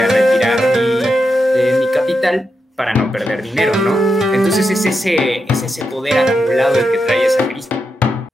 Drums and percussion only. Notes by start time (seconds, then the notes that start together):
2.95 frame drum
3.26 frame drum
4.86 frame drum
5.18 frame drum
5.50 frame drum
5.81 frame drum
7.39 frame drum
7.71 frame drum
8.02 frame drum